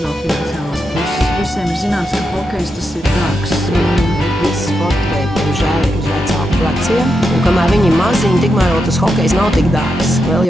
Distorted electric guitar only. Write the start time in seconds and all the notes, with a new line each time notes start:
0.95 D3 D4 F#4 A4
1.18 D3 D4 F#4 A4
3.04 G3 B3 D4
3.27 G3 D4
3.50 G3 D4
3.73 G3 B3 D4
3.97 G3 D4
4.19 G3 B3 D4
4.45 G3 D4
4.68 G3 D4
4.90 G3 B3 D4
5.12 G3 D4
5.36 G3 D4
5.58 G3 B3 D4
5.82 G3 D4
6.04 G3 B3 D4
6.27 G3 D4
6.50 F3 A3 C4
6.75 F3 A3 C4
6.98 F3 A3
7.20 F3 A3
7.42 F3 A3 C4
7.67 F3 A3
7.91 F3 A3 C4
8.13 F3 A3
8.37 F3 A3
8.59 F3 A3 C4
8.83 F3 A3
9.06 F3 A3
9.29 F3 A3 C4
9.53 F3 A3
9.76 F3 A3 C4
10.00 F3 A3
10.23 F3 A3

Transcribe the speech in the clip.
no finansiālās puses? Visiem ir zināms, ka hokejs tas ir dārgs sporta mm. Visi sporta veidi, diemžēl, ir uz vecāku pleciem. Un kamēr viņi ir mazi, maziņi, tikmēr jau tas hokejs nav tik dārgs. Vēl